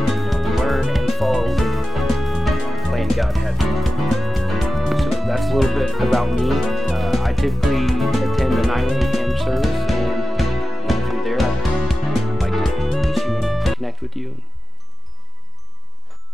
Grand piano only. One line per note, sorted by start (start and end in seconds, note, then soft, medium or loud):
0.00 0.45 A3 medium
0.00 0.45 C#4 medium
0.00 0.45 E4 medium
0.00 0.46 G#4 medium
0.00 1.96 C#5 loud
0.45 1.12 A3 medium
0.45 1.12 C#4 medium
0.45 1.12 E4 medium
0.45 1.12 G#4 medium
0.45 0.52 A4 medium
0.52 1.15 B4 medium
1.57 1.83 A3 medium
1.57 1.83 C#4 medium
1.57 1.83 E4 medium
1.57 1.83 G#4 medium
1.57 1.84 B4 medium
1.94 2.29 A3 medium
1.94 2.29 C#4 medium
1.94 2.29 E4 medium
1.94 2.29 G#4 medium
1.94 2.30 C#5 medium
2.46 3.13 A3 medium
2.46 3.13 C#4 medium
2.46 3.13 E4 medium
2.46 3.13 G#4 medium
2.46 3.14 D#5 loud
3.59 3.85 G#3 medium
3.59 3.85 D4 medium
3.59 3.85 E4 medium
3.59 3.85 F#4 medium
3.59 3.85 C#5 loud
3.98 4.31 G#3 medium
3.98 4.31 D4 medium
3.98 4.32 E4 medium
3.98 4.32 F#4 medium
3.98 4.32 B4 medium
4.48 5.15 G#3 medium
4.48 5.15 D4 medium
4.48 5.15 E4 medium
4.48 5.16 F#4 medium
4.48 5.16 B4 medium
5.61 5.86 A3 medium
5.61 5.87 B3 medium
5.61 5.87 E4 medium
5.61 5.87 F#4 medium
5.61 5.87 B4 medium
5.99 6.32 A3 medium
5.99 6.33 B3 medium
5.99 6.33 E4 medium
5.99 6.33 F#4 medium
5.99 6.33 A4 medium
6.50 7.16 A3 medium
6.50 7.16 B3 medium
6.50 7.16 E4 medium
6.50 7.16 F#4 medium
6.50 7.17 B4 medium
7.63 7.88 A3 medium
7.63 7.88 C#4 medium
7.63 7.88 E4 medium
7.63 7.88 G#4 medium
7.63 7.88 C#5 loud
8.00 8.33 A3 medium
8.00 8.34 C#4 medium
8.00 8.34 E4 medium
8.00 8.34 G#4 medium
8.00 8.34 C#5 medium
8.50 9.17 A3 medium
8.50 9.17 C#4 medium
8.50 9.17 E4 medium
8.50 9.18 G#4 medium
8.50 8.57 C5 medium
8.58 9.21 C#5 medium
9.62 9.80 A3 medium
9.62 9.81 C#4 medium
9.62 9.81 E4 loud
9.62 9.81 F#4 loud
9.62 9.81 B4 loud
9.88 10.06 A3 loud
9.88 10.06 C#4 medium
9.88 10.06 E4 loud
9.88 10.06 F#4 loud
9.88 10.06 B4 loud
10.38 10.56 A3 medium
10.38 10.56 C#4 medium
10.38 10.56 E4 medium
10.38 10.56 F#4 medium
10.38 10.56 B4 medium
10.88 11.06 A3 loud
10.88 11.06 C#4 medium
10.88 11.06 E4 medium
10.88 11.06 F#4 medium
10.88 11.07 B4 loud
11.38 11.56 A3 medium
11.38 11.56 C#4 medium
11.38 11.57 E4 medium
11.38 11.57 F#4 medium
11.38 11.57 B4 medium
11.64 11.89 G#3 medium
11.64 11.89 D4 medium
11.64 11.90 E4 medium
11.64 11.90 F#4 medium
11.64 11.90 C#5 medium
12.02 12.36 G#3 medium
12.02 12.36 D4 medium
12.02 12.36 E4 medium
12.02 12.36 F#4 medium
12.02 12.36 C#5 medium
12.52 13.19 D4 medium
12.52 13.18 E4 medium
12.52 13.19 F#4 medium
12.52 13.18 G#4 medium
12.52 13.19 A4 medium
13.64 13.74 A3 medium
13.64 13.74 B3 medium
13.64 13.74 E4 medium
13.64 13.74 F#4 medium
13.64 13.74 B4 medium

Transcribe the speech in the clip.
you know, learn and follow the, the plan God had for me. So that's a little bit about me. Uh, I typically attend the 9 a.m. service, and, you know, if you're there, I'd like to meet you and connect with you.